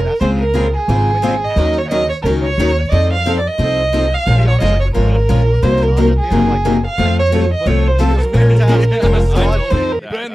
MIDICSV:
0, 0, Header, 1, 4, 480
1, 0, Start_track
1, 0, Key_signature, -5, "minor"
1, 0, Tempo, 338983
1, 302, Time_signature, 4, 2, 24, 8
1, 14150, End_track
2, 0, Start_track
2, 0, Title_t, "Violin"
2, 0, Program_c, 0, 40
2, 0, Note_on_c, 0, 70, 92
2, 256, Note_off_c, 0, 70, 0
2, 291, Note_on_c, 0, 72, 88
2, 424, Note_off_c, 0, 72, 0
2, 566, Note_on_c, 0, 70, 87
2, 1024, Note_off_c, 0, 70, 0
2, 1076, Note_on_c, 0, 68, 84
2, 2042, Note_on_c, 0, 75, 84
2, 2063, Note_off_c, 0, 68, 0
2, 2522, Note_on_c, 0, 73, 80
2, 2543, Note_off_c, 0, 75, 0
2, 2688, Note_off_c, 0, 73, 0
2, 2697, Note_on_c, 0, 75, 90
2, 2957, Note_off_c, 0, 75, 0
2, 2965, Note_on_c, 0, 73, 82
2, 3056, Note_off_c, 0, 73, 0
2, 3149, Note_on_c, 0, 70, 83
2, 3286, Note_off_c, 0, 70, 0
2, 3436, Note_on_c, 0, 73, 91
2, 4085, Note_on_c, 0, 74, 68
2, 4106, Note_off_c, 0, 73, 0
2, 4123, Note_on_c, 0, 75, 92
2, 4144, Note_off_c, 0, 74, 0
2, 4418, Note_off_c, 0, 75, 0
2, 4427, Note_on_c, 0, 77, 98
2, 4762, Note_off_c, 0, 77, 0
2, 4797, Note_on_c, 0, 74, 70
2, 4921, Note_on_c, 0, 75, 95
2, 4942, Note_off_c, 0, 74, 0
2, 5869, Note_on_c, 0, 77, 87
2, 5890, Note_off_c, 0, 75, 0
2, 6331, Note_off_c, 0, 77, 0
2, 6340, Note_on_c, 0, 73, 84
2, 6521, Note_off_c, 0, 73, 0
2, 6527, Note_on_c, 0, 75, 78
2, 6794, Note_off_c, 0, 75, 0
2, 6802, Note_on_c, 0, 73, 79
2, 6894, Note_off_c, 0, 73, 0
2, 6998, Note_on_c, 0, 70, 80
2, 7272, Note_off_c, 0, 70, 0
2, 7280, Note_on_c, 0, 70, 87
2, 7970, Note_on_c, 0, 72, 90
2, 7991, Note_off_c, 0, 70, 0
2, 8252, Note_on_c, 0, 70, 82
2, 8273, Note_off_c, 0, 72, 0
2, 8741, Note_off_c, 0, 70, 0
2, 8762, Note_on_c, 0, 68, 79
2, 9660, Note_off_c, 0, 68, 0
2, 9718, Note_on_c, 0, 77, 90
2, 10162, Note_off_c, 0, 77, 0
2, 10176, Note_on_c, 0, 73, 85
2, 10629, Note_off_c, 0, 73, 0
2, 10667, Note_on_c, 0, 75, 83
2, 10858, Note_on_c, 0, 73, 79
2, 10879, Note_off_c, 0, 75, 0
2, 11146, Note_on_c, 0, 72, 80
2, 11168, Note_off_c, 0, 73, 0
2, 11332, Note_on_c, 0, 69, 78
2, 11353, Note_off_c, 0, 72, 0
2, 11635, Note_on_c, 0, 70, 76
2, 11656, Note_off_c, 0, 69, 0
2, 13262, Note_off_c, 0, 70, 0
2, 13292, Note_on_c, 0, 73, 82
2, 13740, Note_on_c, 0, 72, 90
2, 13761, Note_off_c, 0, 73, 0
2, 14046, Note_on_c, 0, 70, 81
2, 14067, Note_off_c, 0, 72, 0
2, 14150, Note_off_c, 0, 70, 0
2, 14150, End_track
3, 0, Start_track
3, 0, Title_t, "Steel-string acoustic guitar"
3, 0, Program_c, 1, 25
3, 291, Note_on_c, 1, 49, 63
3, 305, Note_on_c, 1, 56, 61
3, 307, Note_on_c, 1, 60, 63
3, 308, Note_on_c, 1, 65, 69
3, 315, Note_on_c, 1, 68, 67
3, 589, Note_off_c, 1, 49, 0
3, 595, Note_off_c, 1, 56, 0
3, 597, Note_off_c, 1, 60, 0
3, 597, Note_off_c, 1, 65, 0
3, 600, Note_off_c, 1, 68, 0
3, 760, Note_on_c, 1, 49, 77
3, 765, Note_on_c, 1, 56, 69
3, 776, Note_on_c, 1, 60, 73
3, 777, Note_on_c, 1, 65, 77
3, 782, Note_on_c, 1, 68, 84
3, 926, Note_off_c, 1, 49, 0
3, 928, Note_off_c, 1, 56, 0
3, 934, Note_off_c, 1, 60, 0
3, 934, Note_off_c, 1, 65, 0
3, 937, Note_off_c, 1, 68, 0
3, 1257, Note_on_c, 1, 49, 62
3, 1259, Note_on_c, 1, 60, 72
3, 1266, Note_on_c, 1, 56, 59
3, 1267, Note_on_c, 1, 65, 61
3, 1269, Note_on_c, 1, 68, 65
3, 1551, Note_off_c, 1, 49, 0
3, 1552, Note_off_c, 1, 60, 0
3, 1556, Note_off_c, 1, 56, 0
3, 1556, Note_off_c, 1, 65, 0
3, 1557, Note_off_c, 1, 68, 0
3, 1730, Note_on_c, 1, 49, 74
3, 1741, Note_on_c, 1, 56, 77
3, 1749, Note_on_c, 1, 60, 85
3, 1750, Note_on_c, 1, 65, 86
3, 1756, Note_on_c, 1, 68, 88
3, 1890, Note_off_c, 1, 49, 0
3, 1896, Note_off_c, 1, 56, 0
3, 1900, Note_off_c, 1, 60, 0
3, 1900, Note_off_c, 1, 65, 0
3, 1904, Note_off_c, 1, 68, 0
3, 2217, Note_on_c, 1, 51, 62
3, 2225, Note_on_c, 1, 54, 63
3, 2232, Note_on_c, 1, 61, 70
3, 2241, Note_on_c, 1, 63, 63
3, 2247, Note_on_c, 1, 70, 65
3, 2511, Note_off_c, 1, 51, 0
3, 2515, Note_off_c, 1, 54, 0
3, 2518, Note_off_c, 1, 61, 0
3, 2523, Note_off_c, 1, 63, 0
3, 2526, Note_off_c, 1, 70, 0
3, 2704, Note_on_c, 1, 51, 73
3, 2707, Note_on_c, 1, 54, 72
3, 2713, Note_on_c, 1, 70, 77
3, 2716, Note_on_c, 1, 61, 83
3, 2716, Note_on_c, 1, 63, 77
3, 2857, Note_off_c, 1, 51, 0
3, 2859, Note_off_c, 1, 54, 0
3, 2862, Note_off_c, 1, 70, 0
3, 2863, Note_off_c, 1, 61, 0
3, 2863, Note_off_c, 1, 63, 0
3, 3189, Note_on_c, 1, 51, 58
3, 3197, Note_on_c, 1, 61, 67
3, 3201, Note_on_c, 1, 54, 66
3, 3202, Note_on_c, 1, 70, 69
3, 3206, Note_on_c, 1, 63, 71
3, 3477, Note_off_c, 1, 51, 0
3, 3481, Note_off_c, 1, 61, 0
3, 3483, Note_off_c, 1, 54, 0
3, 3483, Note_off_c, 1, 70, 0
3, 3485, Note_off_c, 1, 63, 0
3, 3673, Note_on_c, 1, 51, 74
3, 3679, Note_on_c, 1, 54, 83
3, 3682, Note_on_c, 1, 63, 92
3, 3688, Note_on_c, 1, 61, 87
3, 3691, Note_on_c, 1, 70, 92
3, 3822, Note_off_c, 1, 51, 0
3, 3825, Note_off_c, 1, 54, 0
3, 3826, Note_off_c, 1, 63, 0
3, 3829, Note_off_c, 1, 61, 0
3, 3831, Note_off_c, 1, 70, 0
3, 4132, Note_on_c, 1, 53, 57
3, 4137, Note_on_c, 1, 60, 54
3, 4148, Note_on_c, 1, 63, 57
3, 4162, Note_on_c, 1, 69, 65
3, 4428, Note_off_c, 1, 53, 0
3, 4431, Note_off_c, 1, 60, 0
3, 4436, Note_off_c, 1, 63, 0
3, 4443, Note_off_c, 1, 69, 0
3, 4611, Note_on_c, 1, 53, 76
3, 4619, Note_on_c, 1, 60, 80
3, 4620, Note_on_c, 1, 63, 82
3, 4630, Note_on_c, 1, 69, 83
3, 4771, Note_off_c, 1, 53, 0
3, 4774, Note_off_c, 1, 60, 0
3, 4775, Note_off_c, 1, 63, 0
3, 4780, Note_off_c, 1, 69, 0
3, 5069, Note_on_c, 1, 53, 61
3, 5084, Note_on_c, 1, 63, 69
3, 5087, Note_on_c, 1, 60, 70
3, 5093, Note_on_c, 1, 69, 72
3, 5377, Note_off_c, 1, 53, 0
3, 5384, Note_off_c, 1, 63, 0
3, 5386, Note_off_c, 1, 60, 0
3, 5389, Note_off_c, 1, 69, 0
3, 5561, Note_on_c, 1, 53, 77
3, 5566, Note_on_c, 1, 60, 76
3, 5579, Note_on_c, 1, 63, 78
3, 5580, Note_on_c, 1, 69, 92
3, 5725, Note_off_c, 1, 53, 0
3, 5728, Note_off_c, 1, 60, 0
3, 5735, Note_off_c, 1, 63, 0
3, 5735, Note_off_c, 1, 69, 0
3, 6034, Note_on_c, 1, 53, 63
3, 6047, Note_on_c, 1, 56, 58
3, 6048, Note_on_c, 1, 61, 62
3, 6050, Note_on_c, 1, 65, 65
3, 6051, Note_on_c, 1, 70, 65
3, 6339, Note_off_c, 1, 53, 0
3, 6346, Note_off_c, 1, 56, 0
3, 6346, Note_off_c, 1, 61, 0
3, 6347, Note_off_c, 1, 65, 0
3, 6347, Note_off_c, 1, 70, 0
3, 6520, Note_on_c, 1, 53, 80
3, 6532, Note_on_c, 1, 56, 76
3, 6537, Note_on_c, 1, 65, 79
3, 6540, Note_on_c, 1, 61, 76
3, 6546, Note_on_c, 1, 70, 84
3, 6685, Note_off_c, 1, 53, 0
3, 6691, Note_off_c, 1, 56, 0
3, 6693, Note_off_c, 1, 65, 0
3, 6695, Note_off_c, 1, 61, 0
3, 6698, Note_off_c, 1, 70, 0
3, 7000, Note_on_c, 1, 53, 66
3, 7006, Note_on_c, 1, 56, 64
3, 7008, Note_on_c, 1, 65, 66
3, 7014, Note_on_c, 1, 61, 63
3, 7016, Note_on_c, 1, 70, 66
3, 7302, Note_off_c, 1, 53, 0
3, 7305, Note_off_c, 1, 56, 0
3, 7306, Note_off_c, 1, 65, 0
3, 7309, Note_off_c, 1, 61, 0
3, 7310, Note_off_c, 1, 70, 0
3, 7489, Note_on_c, 1, 53, 75
3, 7490, Note_on_c, 1, 56, 76
3, 7491, Note_on_c, 1, 61, 76
3, 7501, Note_on_c, 1, 65, 79
3, 7506, Note_on_c, 1, 70, 80
3, 7650, Note_off_c, 1, 53, 0
3, 7650, Note_off_c, 1, 56, 0
3, 7651, Note_off_c, 1, 61, 0
3, 7656, Note_off_c, 1, 65, 0
3, 7658, Note_off_c, 1, 70, 0
3, 7963, Note_on_c, 1, 48, 59
3, 7970, Note_on_c, 1, 58, 64
3, 7974, Note_on_c, 1, 54, 65
3, 7975, Note_on_c, 1, 63, 64
3, 7978, Note_on_c, 1, 70, 67
3, 8264, Note_off_c, 1, 48, 0
3, 8267, Note_off_c, 1, 58, 0
3, 8269, Note_off_c, 1, 54, 0
3, 8270, Note_off_c, 1, 63, 0
3, 8271, Note_off_c, 1, 70, 0
3, 8448, Note_on_c, 1, 48, 75
3, 8457, Note_on_c, 1, 54, 78
3, 8463, Note_on_c, 1, 70, 92
3, 8464, Note_on_c, 1, 58, 78
3, 8470, Note_on_c, 1, 63, 73
3, 8609, Note_off_c, 1, 48, 0
3, 8614, Note_off_c, 1, 54, 0
3, 8617, Note_off_c, 1, 58, 0
3, 8617, Note_off_c, 1, 70, 0
3, 8620, Note_off_c, 1, 63, 0
3, 8926, Note_on_c, 1, 48, 64
3, 8941, Note_on_c, 1, 54, 70
3, 8944, Note_on_c, 1, 58, 69
3, 8944, Note_on_c, 1, 63, 67
3, 8951, Note_on_c, 1, 70, 70
3, 9225, Note_off_c, 1, 48, 0
3, 9233, Note_off_c, 1, 54, 0
3, 9235, Note_off_c, 1, 58, 0
3, 9235, Note_off_c, 1, 63, 0
3, 9238, Note_off_c, 1, 70, 0
3, 9415, Note_on_c, 1, 48, 72
3, 9416, Note_on_c, 1, 58, 85
3, 9417, Note_on_c, 1, 54, 78
3, 9424, Note_on_c, 1, 63, 83
3, 9428, Note_on_c, 1, 70, 89
3, 9573, Note_off_c, 1, 48, 0
3, 9573, Note_off_c, 1, 58, 0
3, 9574, Note_off_c, 1, 54, 0
3, 9578, Note_off_c, 1, 63, 0
3, 9579, Note_off_c, 1, 70, 0
3, 9883, Note_on_c, 1, 57, 66
3, 9887, Note_on_c, 1, 53, 58
3, 9897, Note_on_c, 1, 69, 66
3, 9903, Note_on_c, 1, 60, 63
3, 9903, Note_on_c, 1, 65, 62
3, 10184, Note_off_c, 1, 57, 0
3, 10186, Note_off_c, 1, 53, 0
3, 10191, Note_off_c, 1, 69, 0
3, 10194, Note_off_c, 1, 60, 0
3, 10194, Note_off_c, 1, 65, 0
3, 10366, Note_on_c, 1, 53, 68
3, 10369, Note_on_c, 1, 57, 79
3, 10369, Note_on_c, 1, 60, 83
3, 10372, Note_on_c, 1, 69, 88
3, 10374, Note_on_c, 1, 65, 80
3, 10529, Note_off_c, 1, 53, 0
3, 10530, Note_off_c, 1, 57, 0
3, 10530, Note_off_c, 1, 60, 0
3, 10531, Note_off_c, 1, 69, 0
3, 10533, Note_off_c, 1, 65, 0
3, 10842, Note_on_c, 1, 53, 63
3, 10848, Note_on_c, 1, 60, 65
3, 10852, Note_on_c, 1, 57, 65
3, 10855, Note_on_c, 1, 65, 61
3, 10869, Note_on_c, 1, 69, 68
3, 11144, Note_off_c, 1, 53, 0
3, 11147, Note_off_c, 1, 60, 0
3, 11149, Note_off_c, 1, 57, 0
3, 11150, Note_off_c, 1, 65, 0
3, 11157, Note_off_c, 1, 69, 0
3, 11308, Note_on_c, 1, 53, 77
3, 11317, Note_on_c, 1, 57, 75
3, 11322, Note_on_c, 1, 60, 83
3, 11332, Note_on_c, 1, 65, 86
3, 11336, Note_on_c, 1, 69, 81
3, 11480, Note_off_c, 1, 53, 0
3, 11484, Note_off_c, 1, 57, 0
3, 11486, Note_off_c, 1, 60, 0
3, 11492, Note_off_c, 1, 65, 0
3, 11494, Note_off_c, 1, 69, 0
3, 11809, Note_on_c, 1, 53, 66
3, 11811, Note_on_c, 1, 61, 68
3, 11818, Note_on_c, 1, 56, 62
3, 11826, Note_on_c, 1, 65, 69
3, 11835, Note_on_c, 1, 70, 67
3, 12107, Note_off_c, 1, 53, 0
3, 12108, Note_off_c, 1, 61, 0
3, 12112, Note_off_c, 1, 56, 0
3, 12116, Note_off_c, 1, 65, 0
3, 12121, Note_off_c, 1, 70, 0
3, 12285, Note_on_c, 1, 53, 77
3, 12292, Note_on_c, 1, 56, 73
3, 12306, Note_on_c, 1, 61, 81
3, 12307, Note_on_c, 1, 70, 75
3, 12308, Note_on_c, 1, 65, 81
3, 12448, Note_off_c, 1, 53, 0
3, 12451, Note_off_c, 1, 56, 0
3, 12459, Note_off_c, 1, 61, 0
3, 12459, Note_off_c, 1, 70, 0
3, 12460, Note_off_c, 1, 65, 0
3, 12772, Note_on_c, 1, 53, 66
3, 12772, Note_on_c, 1, 56, 66
3, 12781, Note_on_c, 1, 61, 67
3, 12783, Note_on_c, 1, 65, 61
3, 12787, Note_on_c, 1, 70, 70
3, 13069, Note_off_c, 1, 53, 0
3, 13069, Note_off_c, 1, 56, 0
3, 13073, Note_off_c, 1, 61, 0
3, 13074, Note_off_c, 1, 65, 0
3, 13076, Note_off_c, 1, 70, 0
3, 13244, Note_on_c, 1, 53, 77
3, 13255, Note_on_c, 1, 61, 80
3, 13260, Note_on_c, 1, 56, 76
3, 13260, Note_on_c, 1, 65, 85
3, 13273, Note_on_c, 1, 70, 85
3, 13407, Note_off_c, 1, 53, 0
3, 13413, Note_off_c, 1, 61, 0
3, 13416, Note_off_c, 1, 56, 0
3, 13416, Note_off_c, 1, 65, 0
3, 13422, Note_off_c, 1, 70, 0
3, 13736, Note_on_c, 1, 53, 55
3, 13742, Note_on_c, 1, 60, 69
3, 13747, Note_on_c, 1, 63, 70
3, 13757, Note_on_c, 1, 69, 66
3, 14030, Note_off_c, 1, 53, 0
3, 14034, Note_off_c, 1, 60, 0
3, 14036, Note_off_c, 1, 63, 0
3, 14041, Note_off_c, 1, 69, 0
3, 14150, End_track
4, 0, Start_track
4, 0, Title_t, "Upright bass"
4, 0, Program_c, 2, 32
4, 298, Note_on_c, 2, 37, 77
4, 1067, Note_off_c, 2, 37, 0
4, 1247, Note_on_c, 2, 32, 76
4, 2020, Note_off_c, 2, 32, 0
4, 2210, Note_on_c, 2, 39, 82
4, 2982, Note_off_c, 2, 39, 0
4, 3168, Note_on_c, 2, 37, 74
4, 3581, Note_off_c, 2, 37, 0
4, 3649, Note_on_c, 2, 39, 75
4, 4062, Note_off_c, 2, 39, 0
4, 4133, Note_on_c, 2, 41, 86
4, 4903, Note_off_c, 2, 41, 0
4, 5079, Note_on_c, 2, 36, 71
4, 5855, Note_off_c, 2, 36, 0
4, 6042, Note_on_c, 2, 34, 79
4, 6433, Note_off_c, 2, 34, 0
4, 6534, Note_on_c, 2, 30, 71
4, 6944, Note_off_c, 2, 30, 0
4, 7030, Note_on_c, 2, 32, 77
4, 7434, Note_off_c, 2, 32, 0
4, 7495, Note_on_c, 2, 34, 77
4, 7905, Note_off_c, 2, 34, 0
4, 7971, Note_on_c, 2, 36, 84
4, 8742, Note_off_c, 2, 36, 0
4, 8933, Note_on_c, 2, 30, 75
4, 9704, Note_off_c, 2, 30, 0
4, 9885, Note_on_c, 2, 41, 86
4, 10659, Note_off_c, 2, 41, 0
4, 10843, Note_on_c, 2, 36, 73
4, 11618, Note_off_c, 2, 36, 0
4, 11806, Note_on_c, 2, 34, 84
4, 12580, Note_off_c, 2, 34, 0
4, 12788, Note_on_c, 2, 29, 73
4, 13553, Note_off_c, 2, 29, 0
4, 13760, Note_on_c, 2, 41, 81
4, 14150, Note_off_c, 2, 41, 0
4, 14150, End_track
0, 0, End_of_file